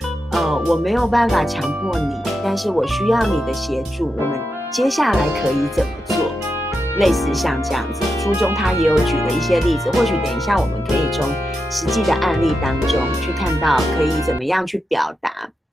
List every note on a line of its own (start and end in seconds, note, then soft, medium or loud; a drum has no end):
0.00 0.93 D2 medium
0.00 0.29 D3 medium
0.00 0.21 C4 medium
0.00 0.21 F#4 medium
0.00 0.22 A4 medium
0.00 0.12 B4 medium
0.00 0.25 D5 medium
0.00 closed hi-hat medium
0.32 1.17 C4 medium
0.32 1.17 F#4 medium
0.32 1.18 A4 medium
0.32 1.18 D5 medium
0.32 snare medium
0.32 closed hi-hat medium
0.36 1.03 D5 medium
0.65 closed hi-hat medium
0.97 1.26 E1 medium
0.97 kick medium
0.97 closed hi-hat soft
1.28 1.89 G1 loud
1.28 2.21 G2 medium
1.28 2.13 B3 medium
1.28 2.14 F4 medium
1.28 2.14 G4 medium
1.28 2.14 D5 loud
1.28 kick medium
1.28 closed hi-hat medium
1.61 1.92 D5 medium
1.61 closed hi-hat medium
1.93 2.86 G1 medium
1.93 2.26 F5 medium
1.93 kick medium
1.93 closed hi-hat medium
2.24 3.09 B3 medium
2.24 3.10 F4 medium
2.24 3.10 G4 medium
2.24 3.10 D5 medium
2.24 2.79 E5 medium
2.24 snare medium
2.24 closed hi-hat medium
2.57 closed hi-hat soft
2.84 2.90 C#5 medium
2.89 3.19 B1 medium
2.89 3.20 D5 medium
2.89 kick medium
2.89 closed hi-hat soft
3.21 3.81 C2 medium
3.21 4.14 C3 medium
3.21 4.06 A#3 medium
3.21 4.06 E4 medium
3.21 4.06 G4 medium
3.21 3.29 A#4 medium
3.21 4.47 E5 medium
3.21 kick medium
3.21 closed hi-hat medium
3.30 4.10 C5 medium
3.53 closed hi-hat medium
3.85 4.16 C2 medium
3.85 closed hi-hat medium
4.18 5.02 A#3 medium
4.18 4.48 E4 medium
4.18 5.03 G4 medium
4.18 5.03 C5 medium
4.18 5.02 E5 medium
4.51 4.82 F4 medium
4.82 5.14 G4 medium
5.13 6.05 F1 loud
5.13 5.98 G#3 medium
5.13 6.07 G#3 medium
5.13 5.98 C4 medium
5.13 6.07 C4 medium
5.13 5.98 D#4 medium
5.13 5.46 F4 medium
5.13 5.99 F4 medium
5.13 5.99 C5 medium
5.13 kick loud
5.13 crash medium
5.46 5.78 G#4 medium
5.46 closed hi-hat medium
5.78 5.92 G4 medium
5.78 kick medium
5.78 closed hi-hat medium
6.09 6.69 F1 medium
6.09 6.94 G#3 medium
6.09 6.94 C4 medium
6.09 6.94 D#4 medium
6.09 6.24 F4 medium
6.09 6.94 F4 medium
6.09 6.95 C5 medium
6.09 snare loud
6.09 closed hi-hat medium
6.41 6.71 G#4 medium
6.41 closed hi-hat medium
6.72 7.03 C2 medium
6.72 7.05 A#4 medium
6.72 kick medium
6.72 closed hi-hat soft
7.04 7.97 C#2 loud
7.04 7.98 C#3 medium
7.04 7.90 G#3 medium
7.04 7.90 A#3 medium
7.04 7.98 A#3 medium
7.04 7.90 C#4 medium
7.04 7.90 F4 medium
7.04 7.37 G4 loud
7.04 7.91 A#4 medium
7.04 kick loud
7.04 closed hi-hat medium
7.36 7.69 F4 medium
7.36 closed hi-hat medium
7.68 8.01 D#4 medium
7.68 closed hi-hat medium
8.01 8.61 C#2 medium
8.01 8.86 G#3 medium
8.01 8.86 A#3 medium
8.01 8.86 C#4 medium
8.01 8.87 F4 medium
8.01 8.31 G4 medium
8.01 8.87 A#4 medium
8.01 snare loud
8.01 closed hi-hat medium
8.32 8.65 G#4 loud
8.32 closed hi-hat medium
8.64 8.95 G#1 medium
8.64 8.97 A#4 loud
8.64 kick medium
8.64 closed hi-hat soft
8.96 9.90 A#1 loud
8.96 9.89 A#2 medium
8.96 9.81 G#3 medium
8.96 9.81 A#3 medium
8.96 9.82 D4 medium
8.96 9.90 D4 medium
8.96 9.82 F4 medium
8.96 9.90 F4 medium
8.96 9.29 G#4 loud
8.96 9.82 A#4 medium
8.96 kick loud
8.96 closed hi-hat medium
9.28 9.61 C5 loud
9.28 closed hi-hat medium
9.61 9.94 A#4 loud
9.61 kick medium
9.61 closed hi-hat medium
9.92 10.54 C2 loud
9.92 10.86 C3 medium
9.92 10.77 E3 medium
9.92 10.78 A#3 medium
9.92 10.78 C4 medium
9.92 10.78 E4 medium
9.92 10.87 E4 medium
9.92 10.26 G#4 loud
9.92 10.78 A#4 medium
9.92 snare loud
9.92 closed hi-hat medium
10.26 10.58 A#4 medium
10.26 closed hi-hat medium
10.57 10.87 A#1 medium
10.57 kick medium
10.57 closed hi-hat soft
10.88 11.82 C2 loud
10.88 11.82 C3 medium
10.88 11.73 G#3 medium
10.88 11.74 C4 medium
10.88 11.83 C4 medium
10.88 11.75 F4 medium
10.88 11.83 F4 medium
10.88 11.20 G#4 loud
10.88 kick loud
10.88 closed hi-hat medium
11.22 11.54 G4 medium
11.22 closed hi-hat medium
11.54 11.87 G#4 medium
11.54 closed hi-hat medium
11.85 12.45 C2 loud
11.85 12.78 C3 medium
11.85 12.70 G3 medium
11.85 12.70 A#3 medium
11.85 12.79 A#3 medium
11.85 12.71 C4 medium
11.85 12.71 E4 medium
11.85 12.47 G4 medium
11.85 12.71 A#4 medium
11.85 snare medium
11.89 12.80 E4 medium
12.03 snare medium
12.34 mid tom medium
12.49 12.79 C2 medium
12.49 12.83 C5 loud
12.49 mid tom loud
12.66 floor tom medium
12.81 13.74 C#2 loud
12.81 13.74 C#3 medium
12.81 13.66 G#3 medium
12.81 13.66 A#3 medium
12.81 13.67 C#4 medium
12.81 12.89 E4 medium
12.81 13.48 F4 medium
12.81 13.67 A#4 medium
12.81 13.47 A#4 medium
12.81 13.15 C#5 loud
12.81 kick loud
12.81 crash medium
12.89 13.70 F4 medium
13.14 13.47 C5 loud
13.14 closed hi-hat medium
13.46 14.38 F4 medium
13.46 14.11 A#4 loud
13.46 kick medium
13.46 closed hi-hat medium
13.77 14.38 C#2 medium
13.77 14.38 G#3 medium
13.77 14.38 A#3 medium
13.77 14.38 C#4 medium
13.77 14.38 F4 medium
13.77 13.85 F#4 medium
13.77 snare loud
13.77 closed hi-hat medium
13.86 14.38 G4 medium
14.10 14.38 C5 loud
14.10 closed hi-hat medium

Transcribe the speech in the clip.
呃，我没有办法强迫你，但是我需要你的协助，我们接下来可以怎么做？类似像这样子，书中他也有举了一些例子，或许等一下我们可以从实际的案例当中去看到，可以怎么样去表达。